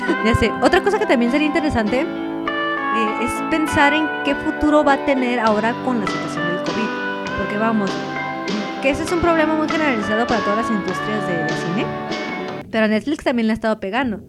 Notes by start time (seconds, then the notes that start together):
0.06 G3 C4 E4 C5
0.35 C4
0.66 G3 C4 E4 C5
0.97 C4 E4 C5
1.26 G3 C4 E4 C5
1.57 G3
1.86 A2 E3 A3 C#4 E4 A4
2.16 E3
2.46 A3 A4 D5
2.76 A3 C#4 E4 A4 C#5
3.06 A3 C#4 E4 A4
3.36 E3 A3 C#4 E4 A4
3.66 D3 A3 D4 F#4 A4 B4
3.97 A3
4.26 A3 D4 F#4 A4
4.57 D4
4.86 A3 D4 F#4 A4
5.16 D3 D4 F#4 A4
5.46 G1 G2 G3 D4 G4 B4, kick, ride
5.77 D3
6.07 G3 B3 D4 G4 B4 E5, snare, ride
6.37 D4 D5
6.66 G3 B3 D4 G4 B4, snare, ride
6.97 G3
7.26 G1 G3 C4 E4 C5, kick, ride
7.57 C4
7.87 G3 C4 E4 C5, snare, ride
8.17 C4 E4 C5
8.47 G3 C4 E4 C5, snare, ride
8.76 G3
9.07 A1 A2 E3 A3 C#4 E4 A4, kick, ride
9.37 E3 A4
9.67 A3 C#4 E4 A4 E5, snare, ride
9.97 A3 C#4 E4 A4
10.03 D5
10.27 A3 C#4 E4 A4 C#5, snare, ride
10.58 E3
10.88 D2 D3 A3 D4 F#4 A4 D5, kick, ride
11.18 A3
11.48 A3 D4 F#4 A4, snare, ride
11.78 D4
11.85 C#5
12.08 A3 D4 F#4 A4, snare
12.29 mid tom
12.37 D3 F#4 A4
12.41 D4
12.48 floor tom